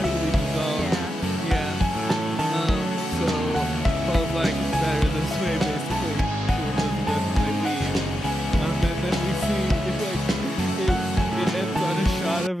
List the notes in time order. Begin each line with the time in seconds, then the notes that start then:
Already playing: B4 E5 G#5 C#6
0.04 C#2 C#3 E3 G#3 B3 C#4 E4 G#4 E5, open hi-hat
0.33 C#2 C#3 E3 G#3 B3 C#4 E4 G#4 E5, kick, open hi-hat
0.63 C#3 E3 G#3 B3 C#4 E4 G#4, open hi-hat
0.78 F2
0.92 C#3 E3 G#3 B3 C#4 E4 G#4, snare, open hi-hat
1.21 F#2 C#3 E3 F#3 A3 C#4 F#4 A4 F#5, open hi-hat
1.50 F#2 C#3 E3 F#3 A3 C#4 F#4 A4 F#5, kick, open hi-hat
1.78 F#2 C#3 E3 F#3 A3 C#4 F#4 A4 G#5, kick, open hi-hat
1.95 A2
2.08 F#2 C#3 E3 F#3 A3 C#4 F#4 A4 A5, snare, open hi-hat
2.37 F#2 C#3 D#3 E3 F#3 A3 C#4 F#4 A4 A5, open hi-hat
2.66 F#2 C#3 E3 F#3 A3 C#4 F#4 A4, kick, open hi-hat
2.97 F#2 C#3 E3 F#3 A3 C#4 F#4 A4, open hi-hat
3.12 E2
3.26 F#2 C#3 E3 F#3 A3 C#4 F#4 A4, snare, open hi-hat
3.54 D#2 F#2 C#3 E3 F#3 A3 C#4 F#4 A4 F#5, open hi-hat
3.84 C#2 C#3 E3 G#3 B3 C#4 E4 G#4 B4 E5 G#5, kick, open hi-hat
4.13 C#3 E3 G#3 B3 C#4 E4 G#4 E5, kick, open hi-hat
4.29 C#2
4.42 C#3 E3 G#3 B3 C#4 E4 G#4, snare, open hi-hat
4.72 C#2 C#3 E3 G#3 B3 C#4 E4 G#4 G#5, open hi-hat
5.01 C#2 C#3 E3 G#3 B3 C#4 E4 G#4, kick, open hi-hat
5.30 C#3 E3 G#3 B3 C#4 E4 G#4 E5, open hi-hat
5.46 C#2
5.59 C#3 E3 G#3 B3 C#4 E4 G#4 F#5, snare, open hi-hat
5.88 B1 C#3 E3 G#3 B3 C#4 E4 G#4 A5, open hi-hat
6.05 G#1
6.17 G#1 G#2 D#3 G#3 C4 D#4 G#4 C5 D#5 G#5, kick, crash
6.47 G#2 D#3 G#3 C4 D#4 G#4 F#5, kick, open hi-hat
6.63 C2
6.77 G#2 D#3 G#3 C4 D#4 G#4 G#5, snare, open hi-hat
7.07 F#2 G#2 D#3 G#3 C4 D#4 G#4 A5, open hi-hat
7.35 G#2 D#3 G#3 C4 D#4 G#4 G#5, kick, open hi-hat
7.64 G#2 D#3 G#3 C4 D#4 G#4 F#5, open hi-hat
7.80 F#1, snare
7.94 G#2 D#3 G#3 C4 D#4 G#4, snare, open hi-hat
8.23 C#2 C#3 E3 G#3 B3 C#4 E4 G#4 B4 E5 G#5 C#6, open hi-hat
8.52 C#2 C#3 E3 G#3 B3 C#4 E4 G#4, kick, open hi-hat
8.82 C#3 E3 G#3 B3 C#4 E4 G#4, kick, open hi-hat
8.97 C#2
9.11 C#3 E3 G#3 B3 C#4 E4 G#4, snare, open hi-hat
9.41 C#2 C#3 E3 G#3 B3 C#4 E4 G#4 E5, open hi-hat
9.70 C#2 C#3 E3 G#3 B3 C#4 E4 G#4 E5, kick, open hi-hat
9.99 C#3 E3 G#3 B3 C#4 E4 G#4, open hi-hat
10.14 C#2
10.29 C#3 E3 G#3 B3 C#4 E4 G#4, snare, open hi-hat
10.57 F#2 C#3 E3 F#3 A3 C#4 F#4 A4 F#5, open hi-hat
10.87 F#2 C#3 E3 F#3 A3 C#4 F#4 A4 F#5, kick, open hi-hat
11.16 F#2 C#3 E3 F#3 A3 C#4 F#4 A4 G#5, kick, open hi-hat
11.32 A2
11.46 F#2 C#3 E3 F#3 A3 C#4 F#4 A4, snare, open hi-hat
11.75 F#2 C#3 D#3 E3 F#3 A3 C#4 F#4 A4 A5, open hi-hat
12.05 F#2 C#3 E3 F#3 A3 C#4 F#4 A4, kick, open hi-hat
12.34 F#2 C#3 E3 F#3 A3 C#4 F#4 A4, open hi-hat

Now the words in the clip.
completely dissolved. Yeah. Yeah. Um. So Paul's like, it's better this way, basically, to Elizabeth, and they leave. Um, and then we see it like it's it ends on a shot of